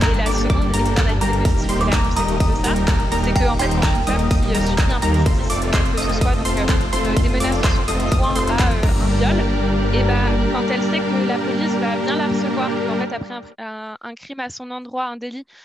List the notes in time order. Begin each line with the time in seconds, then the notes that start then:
Already playing: A#3 D4 A4
0.02 G1 G3 A#3 D4 G4 A#4 A#5, kick, clap, closed hi-hat
0.14 closed hi-hat
0.26 G1 G3 A#3 D4 G4 D5 D6, open hi-hat
0.38 closed hi-hat
0.50 G1 G3 A#3 G4 D5 D6, kick, closed hi-hat
0.62 closed hi-hat
0.74 G1 G3 A#3 D4 G4 A#4 A#5, open hi-hat
0.86 closed hi-hat
0.97 G2 G3 A#3 G4 A4 A5, kick, clap, closed hi-hat
1.09 closed hi-hat
1.21 G1 G3 A#3 D4 G4 A#4 A#5, open hi-hat
1.33 closed hi-hat
1.45 D#1 D#3 G3 A#3 D#4 G4 A#4 A#5, kick, closed hi-hat, ride
1.69 D#1 G3 A#3 D#4 G4 C5 C6, open hi-hat
1.81 D6, closed hi-hat
1.93 D#1 G3 A#3 D#4 G4 A#4 A#5, kick, clap, closed hi-hat, ride
2.05 closed hi-hat
2.16 D#1 G3 A#3 D#4 G4 D#5 A#5 D#6, open hi-hat
2.28 closed hi-hat
2.40 D#1 G3 A#3 G4 D#6, kick, closed hi-hat, ride
2.52 closed hi-hat
2.64 D#1 G3 A#3 D#4 G4 A#4 A#5, open hi-hat
2.76 closed hi-hat
2.88 D#1 G3 A#3 D#4 G4 A#4 A#5, kick, clap, closed hi-hat, ride
3.00 closed hi-hat
3.12 D#1 G3 A#3 D#4 G4 A#4 A#5, open hi-hat
3.24 closed hi-hat
3.36 D#1 G5 A#5, kick, closed hi-hat, ride
3.59 D#1 G3 A#3 D#4 G4 C5 G5 C6, open hi-hat
3.71 closed hi-hat
3.83 D#1 G3 A#3 D#4 G4 A#4 A#5, kick, clap, closed hi-hat, ride
3.95 closed hi-hat
4.07 D#1 G3 A#3 D#4 G4 D#5 D#6, open hi-hat
4.19 closed hi-hat
4.31 D#1 G3 A#3 D#4 G4 D#5 D#6, kick, closed hi-hat, ride
4.43 closed hi-hat
4.55 D#1 G3 A#3 D#4 G4 A#4 A#5, open hi-hat
4.67 closed hi-hat
4.78 D#1 G3 A#3 D#4 G4 A#5, kick, clap, closed hi-hat, ride
4.90 closed hi-hat
5.02 D#2 G3 A#3 D#4 G4 A#4 A#5, open hi-hat
5.14 closed hi-hat
5.26 F1 A3 C4 F4 A4 C6, kick, closed hi-hat, ride
5.50 F1 A3 C4 F4 A4 D5 D6, open hi-hat
5.62 closed hi-hat
5.74 F1 A3 C4 F4 C6, kick, clap, closed hi-hat, ride
5.86 closed hi-hat
5.97 F1 A3 C4 F4 A4 D#5 D#6, open hi-hat
6.09 closed hi-hat
6.21 F1 A3 C4 F4 A4 D#5 D#6, kick, closed hi-hat, ride
6.33 closed hi-hat
6.45 F1 A3 C4 F4 A4 C5 C6, open hi-hat
6.57 closed hi-hat
6.69 F1 A3 C4 F4 A4 C5 C6, kick, clap, closed hi-hat, ride
6.81 closed hi-hat
6.93 F1 A3 C4 F4 A4 C5 C6, open hi-hat
7.05 closed hi-hat
7.16 F1 A3 C4 F4 A4 C5 C6, kick, closed hi-hat, ride
7.28 closed hi-hat
7.40 F1 A3 C4 F4 A4 D5 D6, open hi-hat
7.52 closed hi-hat
7.64 F1 A3 C4 F4 A4 C5 C6, kick, clap, closed hi-hat, ride
7.76 closed hi-hat
7.88 F1 A3 C4 F4 A4 D#5 D#6, open hi-hat
8.00 closed hi-hat
8.12 F1 A3 C4 F4 A4 D#5 D#6, kick, closed hi-hat, ride
8.24 closed hi-hat
8.36 F1 A3 C4 F4 A4 C5 C6, open hi-hat
8.47 closed hi-hat
8.59 F2 A3 C4 F4 A4 C5 C6, kick, clap, closed hi-hat, ride
8.71 closed hi-hat
8.83 G1 G3 A#3 D4 G4 A#4 D5 A#5, kick, crash